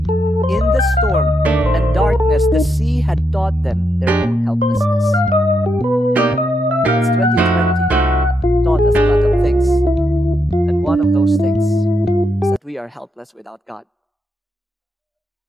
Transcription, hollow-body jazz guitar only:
X:1
M:4/4
L:1/8
Q:"Swing" 1/4=115
K:Bbmix
V:1 name="Hollow-body jazz guitar"
z4 z [E,=A,D]3 | z6 z [A,DG] | z6 z [B,EG] | z2 [B,EG] z [F,=A,E_G] z [F,A,EG] z |
z2 [A,DG]3 z3 | z8 |]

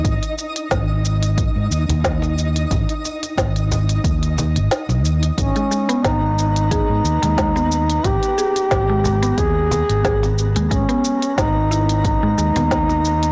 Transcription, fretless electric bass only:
X:1
M:4/4
L:1/16
Q:"Swing 16ths" 1/4=90
K:G#m
V:1 name="Fretless electric bass" clef=bass
G,,, z3 G,,,4- G,,, G,, D,, D,,4- D,, | G,,, z3 G,,,4 D,,3 G,,, z B,,, D,, z | G,,, z3 G,,,4- G,,, G,, D,, D,,4- D,, | G,,, z3 G,,,4 D,,3 G,,,4 D,, |
G,,, z3 G,,,4- G,,, G,, D,, D,,4- D,, |]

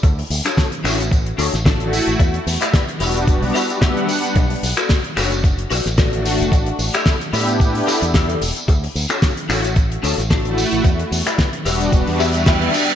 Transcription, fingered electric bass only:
X:1
M:4/4
L:1/16
Q:"Swing 16ths" 1/4=111
K:Edor
V:1 name="Fingered electric bass" clef=bass
D,, z D,, z3 A,,,3 z D,, A,,,3 z A,,, | E,, z E,, z3 E,,,3 B,,, z6 | B,,, z B,,, z3 F,,,3 z B,,, A,,,4 F,,, | A,,, z A,,, z3 A,,3 z2 E,,2 z E,,, z |
D,, z D,, z3 A,,,3 z D,, A,,,3 z A,,, | E,, z E,, z3 E,,,2 E,,, E,,4 z3 |]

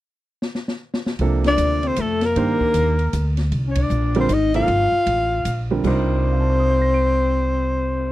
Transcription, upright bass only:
X:1
M:3/4
L:1/8
Q:"Swing" 1/4=155
K:Cdor
V:1 name="Upright bass" clef=bass
z6 | C,,2 D,,2 F,,2 | G,, z E,,2 D,,2 | C,,2 B,,,2 _A,,,2 |
G,,, z A,,,2 B,,,2 | C,,6- | C,,6 |]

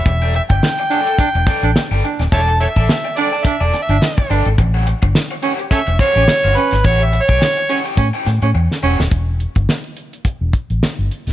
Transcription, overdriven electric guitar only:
X:1
M:4/4
L:1/16
Q:"Swing 16ths" 1/4=106
K:Edor
V:1 name="Overdriven electric guitar"
z [Adg] z4 [Adg] z3 [Adg] z2 [Adg] z2 | [Adg] z2 [Ada] z2 [Adg] [Ada] z [Ada] z4 [Adg] z | z [Gcf] z4 [Gcf] z3 [Gcf] z2 [Gcf] z2 | [Gcf] z2 [Gcg] z2 [Gcf] [Gcg] z [Gcg] z4 [Gcf] z |
z16 |]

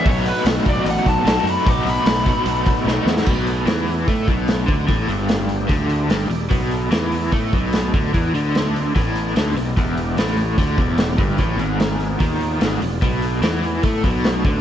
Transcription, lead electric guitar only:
X:1
M:4/4
L:1/8
Q:1/4=148
K:E
V:1 name="Lead electric guitar"
c B z =d f a2 b | =d' b6 z | z8 | z8 |
z8 | z8 | z8 | z8 |
z8 |]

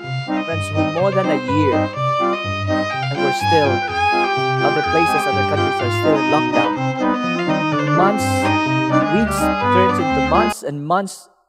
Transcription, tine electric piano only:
X:1
M:2/4
L:1/8
Q:1/4=125
K:Cm
V:1 name="Tine electric piano" clef=bass
C, z G,,2 | C, z G,,2 | C, z G,,2 | C, z G,,2 |
F,, z C,2 | F,, z G,,2 | A,, z =B,,2 | C, z F, E, |
D,2 G,,2 | C,2 D,,2 | G,,2 D,,2 |]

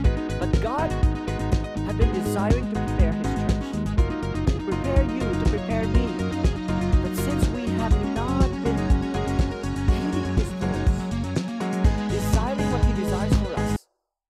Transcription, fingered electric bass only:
X:1
M:4/4
L:1/16
Q:1/4=122
K:Abdor
V:1 name="Fingered electric bass" clef=bass
A,,, z A,,, A,,, A,,, z G,,, A,,, A,,, z A,,, A,,, A,,, z A,,, A,,, | A,, z A,, A,, A,,, z A,,, A,,, A,,, z A,,, A,,, A,,, z E,, A,,, | G,,, z G,,, G,,, G,,, z G,,, G,,, G,,, z G,,, G,,, G,,, z G,,, z | G,, z G,, G,, G,,, z G,,, G,,, G,,, z G,,, G,,, G,,, z G,, G,,, |
G,,, z G,,, G,,, G,,, z D,, G,,, G,,, z G,,, G,,, G,,, z G,,, G,,, | G,, z G,, G,, G,,, z G,,, G,,, G,,, z G,,, G,, z4 | A,,, z A,,, A,,, A,,, z G,,, A,,, A,,, z A,,, A,,, A,,, z A,,, A,,, |]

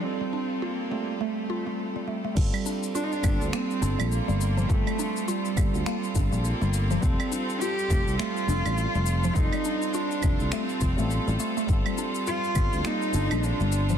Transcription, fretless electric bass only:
X:1
M:4/4
L:1/16
Q:"Swing 16ths" 1/4=103
K:Gm
V:1 name="Fretless electric bass" clef=bass
z16 | G,,, z4 z G,,, D,, z2 G,,, B,,, z G,,,3 | G,,, z4 z G,,, D,, z2 G,,, B,,, z G,,,3 | F,,, z4 z F,,, C,, z2 F,,, A,,, z F,,,3 |
F,,, z4 z F,,, C,, z2 F,,, A,,, z A,,, z2 | G,,, z4 z G,,, D,, z2 G,,, B,,, z G,,,3 |]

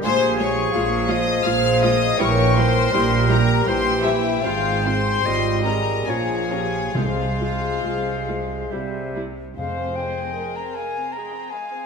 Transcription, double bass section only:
X:1
M:3/4
L:1/8
Q:1/4=76
K:Fm
V:1 name="Double bass section" clef=bass
B,,,2 B,,,2 B,,,2 | B,,,2 B,,,2 B,,,2 | A,,,2 A,,,2 B,,,2 | C,,2 C,,2 C,,2 |
F,,,2 z4 |]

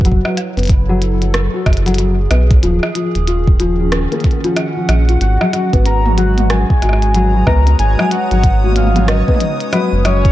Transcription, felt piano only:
X:1
M:4/4
L:1/16
Q:"Swing 16ths" 1/4=93
K:Abm
V:1 name="Felt piano" clef=bass
G, G, z C z G, z G, z G z G, G, z C z | =F, z F, z =F z F, F, z B, z F, z F, z F | z G, G, C C z G, z G, z G z G, G, C C | z G, z G, z G z G, G, C C z G, z G, z |]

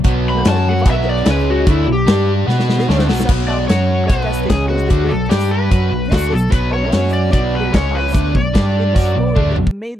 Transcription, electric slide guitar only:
X:1
M:4/4
L:1/8
Q:1/4=148
K:Bm
V:1 name="Electric slide guitar"
z b a f e d B F | E G2 z4 z | z d c2 B2 ^G F- | F A G B3 F A |
B c2 d d B c B- | B d6 z |]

